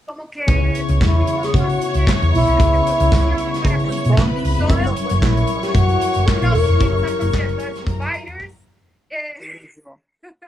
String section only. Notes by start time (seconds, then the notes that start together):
0.48 C#5 C#6
4.16 B4 B5
4.68 C#5 C#6
7.86 A#4 A#5